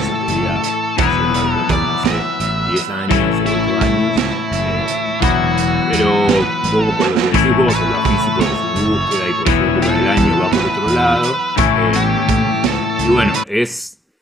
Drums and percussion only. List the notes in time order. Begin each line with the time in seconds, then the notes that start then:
0.28 closed hi-hat
0.63 closed hi-hat
0.98 kick, closed hi-hat
1.34 closed hi-hat
1.69 kick, closed hi-hat
2.05 snare, closed hi-hat
2.40 closed hi-hat
2.76 closed hi-hat
3.11 kick, closed hi-hat
3.46 closed hi-hat
3.81 kick, closed hi-hat
4.17 snare, closed hi-hat
4.52 closed hi-hat
4.88 closed hi-hat
5.22 kick, closed hi-hat
5.58 closed hi-hat
5.93 closed hi-hat
6.29 snare, closed hi-hat
6.64 closed hi-hat
6.99 snare
7.17 snare
7.34 kick, closed hi-hat
7.70 closed hi-hat
8.05 kick, closed hi-hat
8.41 snare, closed hi-hat
8.76 closed hi-hat
9.11 closed hi-hat
9.46 kick, closed hi-hat
9.82 closed hi-hat
10.17 kick, closed hi-hat
10.52 snare, closed hi-hat
10.88 closed hi-hat
11.23 closed hi-hat
11.57 kick, closed hi-hat
11.93 closed hi-hat
12.29 kick, closed hi-hat
12.64 snare, closed hi-hat
12.99 closed hi-hat
13.34 closed hi-hat